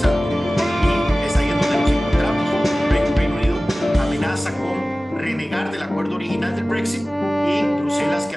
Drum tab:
RD |xxxxxxxxx-xxxxxx|xxxxx-xxxxxxx-xx|----------------|----------------|
HH |----------------|--------------o-|----------------|----------------|
SD |----o-------o---|----o--o----o---|----------------|----------------|
BD |o-----o-o-o---o-|o-----o-o-o---o-|----------------|----------------|